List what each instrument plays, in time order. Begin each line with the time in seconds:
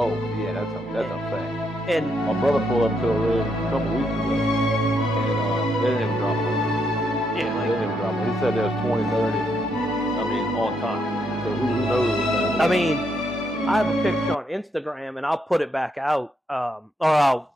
Already playing: double bass section A1, cello section A2, viola section B3, violin section A4 C6
0.27 viola section C4
0.85 cello section E3, viola section E4, violin section E4 E5
1.95 double bass section A1, cello section F#3, viola section A3 C#4, violin section F#4 F#5
2.47 viola section B3
2.96 cello section E3, viola section C#4, violin section E4 E5
4.02 viola section A3 C#4, cello section C#4, violin section C#5 C#6
5.00 viola section B3 E4, cello section B3, violin section B4 B5
5.49 viola section C#4
5.97 double bass section A1, cello section A3, viola section D4 F#4, violin section A4 A5
6.46 viola section F#4
6.94 viola section C#4 E4
7.39 cello section G#3, viola section B3, violin section G#4 G#5
7.87 cello section F#3, viola section D4, violin section F#4 F#5
8.80 cello section A3, viola section C#4, violin section A4 A5
9.74 double bass section G#1, viola section B3 D4, cello section B3, violin section B4 B5
10.20 viola section F4
10.66 cello section G#3, viola section B3 E4, violin section G#4 G#5
11.17 viola section D4
11.70 viola section G#3 C#4, cello section E4, violin section E5 E6
12.19 viola section B3
12.65 viola section B3, cello section D4, violin section D5 D6
13.11 viola section B3
13.55 double bass section A1, viola section A3 C#4, cello section C#4, violin section C#5 C#6
13.99 viola section D4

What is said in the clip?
Oh, yeah, that's a that's Yeah. a fact. and My brother pulled up to a rig a couple weeks ago, and uh they didn't even drop a line. yeah, they like didn't even drop. it. He said there's 20, 30. I mean, on top. So who who knows what's down below? I mean, I have a picture on Instagram, and I'll put it back out, um, or I'll